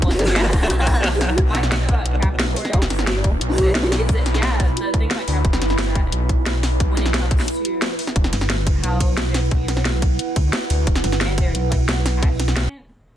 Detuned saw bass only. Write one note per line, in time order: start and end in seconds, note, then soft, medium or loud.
0.02 0.18 E1 loud
0.19 0.69 G1 loud
0.70 2.04 B1 medium
2.06 2.55 B1 loud
2.73 2.89 E1 loud
2.90 3.40 G1 loud
3.41 4.75 B1 loud
4.94 5.09 D2 loud
5.28 5.43 D2 loud
5.45 5.60 E1 loud
5.62 6.11 G1 loud
6.12 7.47 B1 medium
8.16 8.31 E1 loud
10.70 10.86 D2 loud
10.87 11.03 E1 loud